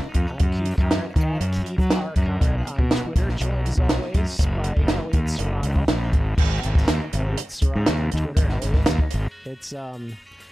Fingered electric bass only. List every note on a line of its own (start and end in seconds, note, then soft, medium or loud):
0.14 0.25 F2 medium
0.40 0.71 F#2 medium
0.78 0.98 F#2 medium
1.16 1.36 D#3 medium
1.40 1.61 F#2 loud
1.78 1.99 F#3 medium
2.16 2.36 F#2 medium
2.41 2.61 B1 medium
2.79 2.99 B2 medium
3.15 3.36 A#1 medium
3.40 3.71 B1 medium
3.78 3.98 B1 medium
4.15 4.25 F#2 medium
4.39 4.70 F#1 medium
4.77 4.98 F#1 medium
5.13 5.34 D#2 medium
5.39 5.59 F#1 medium
5.63 5.86 C#2 medium
5.88 6.11 A#1 medium
6.13 6.36 G#1 medium
6.37 6.59 G#1 loud
6.64 6.85 G#1 medium
6.89 6.99 D#2 medium
7.13 7.34 G#1 medium
7.75 7.86 G#2 medium
7.88 8.09 D#2 medium
8.13 8.23 D#2 medium
8.37 8.58 G#1 medium
8.63 8.84 G#1 medium
8.88 8.98 D#2 medium
9.14 9.28 G#1 medium